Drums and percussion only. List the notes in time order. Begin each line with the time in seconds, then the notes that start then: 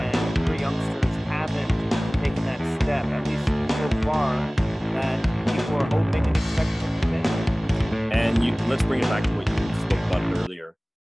0.14 snare, crash
0.36 kick
0.47 kick
0.58 crash
1.03 kick, crash
1.47 crash
1.70 kick
1.91 snare, crash
2.14 kick
2.25 kick
2.36 crash
2.81 kick, crash
3.25 crash
3.47 kick
3.69 snare, crash
3.92 kick
4.03 kick
4.13 crash
4.58 kick, crash
5.02 crash
5.24 kick
5.47 snare
5.58 snare
5.80 high tom
5.91 mid tom
6.13 floor tom
6.24 floor tom
6.35 kick, crash
6.58 kick
6.80 crash
7.03 kick
7.24 snare, crash
7.47 kick
7.69 kick, crash
7.81 kick
8.14 kick, crash
8.36 kick
8.58 crash
8.80 kick
9.02 snare, crash
9.24 kick
9.47 kick, crash
9.58 kick
9.90 kick, crash
10.13 kick
10.35 crash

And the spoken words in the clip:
And yeah. the three youngsters haven't taken that step, at least so far, that people were hoping and expecting them to take. And you, let's bring it back to what you spoke about earlier.